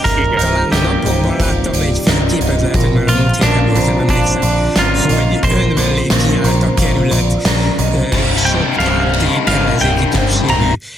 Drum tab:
CC |--------|--------|--------|x-------|
RD |--------|--------|--------|-xxxxxxx|
HH |xxxxxxxx|xxxxxxxx|xxxxxxxx|--------|
SD |--o---o-|--o---o-|--o---o-|o-o-o-o-|
BD |o---o---|o---o---|o---o---|o-----o-|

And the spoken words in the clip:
Igen. Talán a napokban láttam egy fényképet, lehet, hogy már a múlt héten volt, nem emlékszem, hogy ön mellé kiállt a kerület sok párti ellenzéki többségű